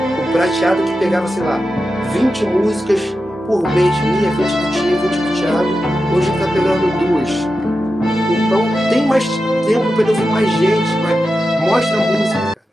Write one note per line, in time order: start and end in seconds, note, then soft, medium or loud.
0.00 1.35 C2 medium
0.00 0.13 G2 medium
0.00 3.61 G3 medium
0.00 0.28 C4 medium
0.00 0.49 C4 medium
0.00 3.61 E4 medium
0.00 1.36 A4 medium
0.00 3.65 C5 medium
0.26 0.86 E4 medium
0.26 1.04 E4 medium
0.65 1.25 G4 soft
1.02 1.39 G3 medium
1.02 1.62 E4 soft
1.40 3.62 C2 medium
1.40 3.25 A3 medium
1.40 3.11 E4 medium
1.76 2.37 G2 soft
2.14 2.75 C4 soft
2.52 3.13 E4 soft
2.89 3.50 G4 soft
3.29 3.66 E4 soft
3.65 5.80 D2 medium
3.65 7.97 F3 medium
3.65 7.97 A3 medium
3.65 7.96 F4 medium
3.65 4.36 A4 loud
3.65 7.96 D5 medium
4.02 4.61 A3 medium
4.39 4.97 D4 medium
4.39 4.76 E5 loud
4.75 5.34 F4 medium
4.75 5.49 D5 medium
5.11 5.70 D4 medium
5.48 6.06 A3 medium
5.48 5.85 B4 loud
5.84 7.96 D2 medium
5.84 7.65 A4 medium
6.20 6.78 A2 medium
6.57 7.14 D4 medium
6.93 7.50 F4 medium
7.29 7.86 D4 medium
7.64 8.00 A3 medium
8.00 10.12 A2 medium
8.00 12.30 E3 medium
8.00 12.31 A3 medium
8.00 8.70 A4 loud
8.00 12.35 C5 medium
8.04 12.35 E4 medium
8.36 8.95 A3 medium
8.73 9.31 C4 medium
8.73 9.10 E5 loud
9.09 9.67 E4 medium
9.09 9.81 C5 loud
9.45 10.02 C4 medium
9.81 10.38 A3 medium
9.81 9.99 B4 medium
10.03 10.19 G4 medium
10.17 12.30 A2 medium
10.17 11.08 A4 loud
10.54 11.10 E3 medium
10.89 11.46 C4 medium
11.09 11.25 C5 medium
11.24 11.83 E4 medium
11.24 12.34 E5 loud
11.62 12.20 C4 medium
11.98 12.34 A3 medium
12.34 12.54 G2 medium
12.34 12.54 G3 medium
12.34 12.54 E4 medium
12.34 12.54 B4 medium
12.34 12.54 A5 loud